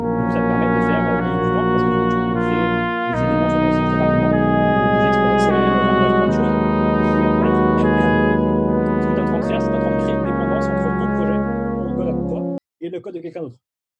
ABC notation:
X:1
M:4/4
L:1/8
Q:1/4=76
K:F#
V:1 name="Trumpet"
_B6- B z | d8 | B8 | c6- c z |]
V:2 name="Trumpet"
C3 F3 E2 | D3 G3 F2 | D3 F G z B,2 | D2 C4 z2 |]
V:3 name="French horn"
_B,8- | _B, z G,6- | G,8 | A,2 A, F, G, A, B, C |]
V:4 name="Trombone" clef=bass
F,6- F, z | D,4 F,4- | F,8- | F,4- F, z E,2 |]
V:5 name="Tuba" clef=bass
A,,,6- A,,, z | B,,,4 ^B,,,4 | D,,8 | C,,6- C,, z |]